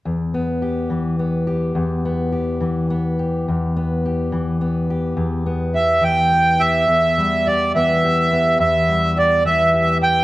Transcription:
<<
  \new Staff \with { instrumentName = "Accordion" } { \time 6/8 \key e \phrygian \tempo 4. = 70 r2. | r2. | r2. | r4 e''8 g''4 e''8~ |
e''4 d''8 e''4. | e''4 d''8 e''4 g''8 | }
  \new Staff \with { instrumentName = "Steel-string acoustic guitar" } { \time 6/8 \key e \phrygian << { r8 b8 g'4 b8 g'8 | r8 b8 g'4 b8 g'8 | r8 b8 g'4 b8 g'8 | r8 b8 g'4 b8 g'8 |
r8 g8 g'8 b8 g'8 b8~ | b8 g8 g'8 b8 g'8 b8 | } \\ { e,4. e4. | e,4. e4. | e,4. e4. | e,4. e4. |
e,4. e4. | e,4. e4. | } >> }
>>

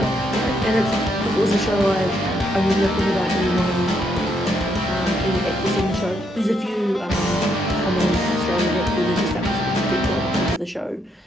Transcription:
<<
  \new Staff \with { instrumentName = "Overdriven electric guitar" } { \time 4/4 \key c \major \tempo 4 = 204 r4 <c' c''>16 <b b'>8. <c' c''>8. <e' e''>8. <d' d''>8~ | <d' d''>2. <f' f''>8 <g' g''>8~ | <g' g''>8 <g' g''>4 <a' a''>4 <g' g''>8 <g' g''>8 <a' a''>8~ | <a' a''>8 <a' a''>4 <b' b''>4 <a' a''>8 <d' d''>8 <e' e''>8~ |
<e' e''>8 <e' e''>4 <f' f''>4. r8 <g' g''>8 | <e' e''>8 <d' d''>8 <d' d''>8 <c' c''>4 <b b'>4 <c' c''>8 | <d' d''>4. r8 <e' e''>8 <d' d''>8 <d' d''>8 <f' f''>8 | <ees' ees''>4 r2. |
<g' g''>8 <g' g''>8 <e' e''>4 <e' e''>2 | }
  \new Staff \with { instrumentName = "Distorted electric guitar" } { \clef bass \time 4/4 \key c \major <c g c'>4 <c g c'>4 <c g c'>4 <c g c'>8 r8 | <g, d g>4 <g, d g>4 <g, d g>4 <g, d g>4 | <ees bes ees'>4 <ees bes ees'>4 <ees bes ees'>4 <ees bes ees'>4 | <f, c f>4 <f, c f>4 <f, c f>4 <f, c f>4 |
<c g c'>4 <c g c'>4 <c g c'>4 <c g c'>8 r8 | r1 | <g, d g>4. <g, d g>2 <ees bes ees'>8~ | <ees bes ees'>4 <ees bes ees'>2~ <ees bes ees'>8 r8 |
<c g c'>4. <c g c'>2 <bes, f bes>8 | }
  \new Staff \with { instrumentName = "Picked electric bass" } { \clef bass \time 4/4 \key c \major c,8 c,8 c,8 c,8 c,8 c,8 c,8 g,,8 | g,,8 g,,8 g,,8 g,,8 f,,8 g,,8 g,,8 f,8 | ees,8 ees,8 ees,8 ees,8 ees,8 ees,8 ees,8 e,8 | f,,8 f,,8 f,,8 f,,8 d,8 f,,8 f,,8 b,,8 |
c,8 c,8 c,8 c,8 c,8 c,8 c,8 g,,8 | r1 | g,,8 g,,8 g,,8 g,,8 d,8 g,,8 d,8 ees,8 | ees,8 ees,8 ees,8 ees,8 ees,8 ees,8 ees,8 bes,,8 |
c,8 c,8 c,8 c,8 g,,8 c,8 c,8 bes,,8 | }
  \new DrumStaff \with { instrumentName = "Drums" } \drummode { \time 4/4 <hho bd>4 <hho sn>8 bd8 <hho bd>4 <hho sn>8 bd8 | hho4 <hho sn>8 bd8 <hho bd>4 sn8 tomfh8 | <hho bd>4 <hho sn>8 bd8 <hho bd>4 <hho sn>8 bd8 | <hho bd>4 <hho sn>8 bd8 <hho bd>4 <hho sn>8 bd8 |
<hho bd>4 <hho sn>8 bd8 <hho bd>4 <hho sn>8 bd8 | <cymc bd>4 r4 r4 r4 | <cymc bd>4 <cymc sn>4 <cymc bd>4 <cymc sn>8 <cymc bd>8 | cymc4 <cymc sn>4 <cymc bd>4 <cymc sn>8 bd8 |
<cymc bd>4 <cymc sn>4 <cymc bd>4 <cymc sn>8 <cymc bd>8 | }
>>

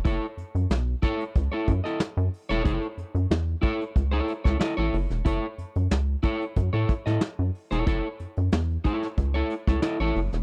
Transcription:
<<
  \new Staff \with { instrumentName = "Clean electric guitar" } { \time 4/4 \key fis \dorian \tempo 4 = 92 <e' a' cis''>16 r4 r16 <e' a' cis''>16 r8 <e' a' cis''>16 r16 <e' a' dis''>16 r8. <e' a' cis''>16 | <e' a' cis''>16 r4 r16 <e' a' cis''>16 r8 <e' a' cis''>16 r16 <e' a' cis''>16 <e' a' dis''>16 <e' a' cis''>16 r8 | <e' a' cis''>16 r4 r16 <e' a' cis''>16 r8 <e' a' cis''>16 r16 <e' a' dis''>16 r8. <e' a' cis''>16 | <e' a' cis''>16 r4 r16 <e' a' cis''>16 r8 <e' a' cis''>16 r16 <e' a' cis''>16 <e' a' dis''>16 <e' a' cis''>16 r8 | }
  \new Staff \with { instrumentName = "Analog synth bass" } { \clef bass \time 4/4 \key fis \dorian fis,,16 r16 fis,16 fis,16 b,,8 r8 cis,16 r16 fis,16 r8 fis,16 r16 e,,16 | fis,,16 r16 fis,16 fis,16 e,8 r8 cis,8 r16 cis,16 r16 a,,16 fis,,16 e,,16 | fis,,16 r16 fis,16 fis,16 cis,8 r8 fis,16 a,16 r16 a,16 r16 fis,16 r16 e,,16 | fis,,16 r16 fis,16 fis,16 e,8 r8 cis,8 r16 cis,16 r16 a,,16 fis,,16 e,,16 | }
  \new DrumStaff \with { instrumentName = "Drums" } \drummode { \time 4/4 <hh bd>16 hh16 hh16 hh16 <hh sn>8 <hh bd>16 hh16 <hh bd>8 <hh bd>16 <hh sn>16 <hh sn>16 hh16 hho16 <hh sn>16 | <hh bd>16 hh16 hh16 hh16 <hh sn>8 <hh bd>16 hh16 <hh bd>16 hh16 hh16 <hh bd sn>16 <hh sn>8 hho16 <hh sn>16 | <hh bd>8 hh16 hh16 <hh sn>8 <hh bd>16 hh16 <hh bd>16 hh16 <hh bd>16 <hh sn>16 <hh sn>8 hho16 <hh sn>16 | <hh bd>8 hh16 hh16 <hh sn>16 hh16 <hh bd>16 <hh sn>16 <hh bd>16 hh16 hh16 <hh bd sn>16 <hh sn>16 hh16 hho16 <hh sn>16 | }
>>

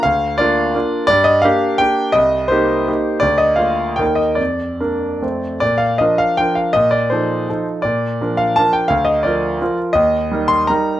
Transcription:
\new Staff \with { instrumentName = "Grand piano" } { \time 3/4 \key bes \major \tempo 4 = 165 << { f''4 d''2 | d''8 ees''8 f''4 g''4 | ees''4 c''2 | d''8 ees''8 f''4 g''8 ees''8 |
d''2~ d''8 r8 | d''8 f''8 ees''8 f''8 g''8 f''8 | ees''8 d''8 c''4. r8 | d''4. f''8 a''8 g''8 |
f''8 ees''8 d''4. r8 | ees''4. c'''8 bes''4 | } \\ { d,4 <bes d' f'>4 <bes d' f'>4 | g,4 <bes d' g'>4 <bes d' g'>4 | c,4 <bes ees' g'>4 <bes ees' g'>4 | d,4 <bes f' bes'>4 <ees, bes ees' bes'>4 |
f,4 <bes d' bes'>4 <f, a c' c''>4 | bes,4 <f d' bes'>4 <f d' bes'>4 | bes,4 <f ees' a'>4 <f ees' a'>4 | bes,4 <f d' bes'>4 <f d' bes'>4 |
d,4 <f f' bes'>4 <f f' bes'>4 | ees,4 <g ees' bes'>4 <g ees' bes'>4 | } >> }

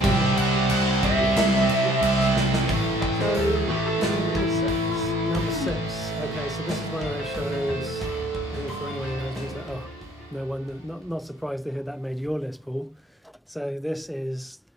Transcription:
<<
  \new Staff \with { instrumentName = "Lead electric guitar" } { \time 4/4 \key a \dorian \tempo 4 = 90 g''8 fis''8 fis''8 e''2 r8 | r8 g''16 c''16 a'16 gis'16 g'16 a'16 f'8 e'4.~ | e'8 r2 f''16 c''16 a'16 f''16 c''16 a'16 | a'8 r8 c'''16 f''16 c''16 f''16 c''16 f'16 c''16 f'16 r16 f'16 d'8~ |
d'8 r4 a''16 c'''16 a''16 f''16 a''16 c'''16 a''16 f''16 d''8 | }
  \new Staff \with { instrumentName = "Distorted electric guitar" } { \time 4/4 \key a \dorian <c g c' e' g' c''>4. <c g c' e' g' c''>2~ <c g c' e' g' c''>8 | r1 | r1 | r1 |
r1 | }
  \new Staff \with { instrumentName = "Distorted electric guitar" } { \clef bass \time 4/4 \key a \dorian <c g c'>4. <c g c'>4. <c g c'>4 | <a, e a>4. <a, e a>4. <a, e a>4 | <a, e a>4. <a, e a>4. <a, e a>4 | <d, a, d>4. <d, a, d>4. <d, a, d>4 |
<d, a, d>4. <d, a, d>4. <d, a, d>4 | }
  \new Staff \with { instrumentName = "Overdriven electric guitar" } { \clef bass \time 4/4 \key a \dorian <c g c'>1 | <a, e a>4. <a, e a>2~ <a, e a>8 | <a, e a>4. <a, e a>2~ <a, e a>8 | <d, a, d>4. <d, a, d>2~ <d, a, d>8 |
<d, a, d>4. <d, a, d>2~ <d, a, d>8 | }
  \new Staff \with { instrumentName = "Picked electric bass" } { \clef bass \time 4/4 \key a \dorian c,8 c,8 c,8 c,8 c,8 c8 c,8 c,8 | a,,8 a,,8 d,8 a,,8 a,,8 a,,8 a,,8 a,,8 | a,,8 a,,8 a,,8 a,,8 a,,8 a,,8 a,,8 e,,8 | d,,8 d,,8 g,,8 d,,8 d,,8 d,,8 d,,8 d,,8 |
d,,8 d,,8 d,,8 d,,8 d,,8 d,,8 d,,8 d,,8 | }
  \new DrumStaff \with { instrumentName = "Drums" } \drummode { \time 4/4 <cymc bd>8 cymc8 cymc8 <cymc bd>8 <cymc sn>8 cymc8 cymc16 sn16 sn16 sn16 | <hho bd>8 bd16 sn16 hho4 <hho sn>8 bd8 <hho bd>4 | <hho bd>8 bd8 hho4 <hho sn>8 bd8 <hho bd>4 | <hho bd>8 bd16 sn16 hho4 <hho sn>8 bd8 <hho bd>4 |
<hho bd>8 bd8 hho4 <hho sn>8 bd8 <bd sn>8 toml16 tomfh16 | }
>>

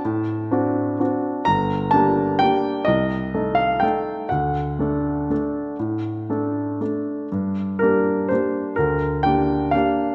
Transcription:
\new Staff \with { instrumentName = "Grand piano" } { \time 3/4 \key g \minor \tempo 4 = 124 << { a''2. | bes''4 a''4 g''4 | ees''4. f''8 g''4 | fis''2.~ |
fis''2 r4 | r4 bes'4 c''4 | bes'4 g''4 f''4 | } \\ { a,4 <c' d' fis'>4 <c' d' fis'>4 | g,,4 <bes d' g'>4 <bes d' g'>4 | c,4 <a ees' a'>4 <a ees' a'>4 | d,4 <a d' a'>4 <a d' a'>4 |
a,4 <a d' a'>4 <a d' a'>4 | g,4 <bes d' g'>4 <bes d' g'>4 | d,4 <bes d' g'>4 <bes d' g'>4 | } >> }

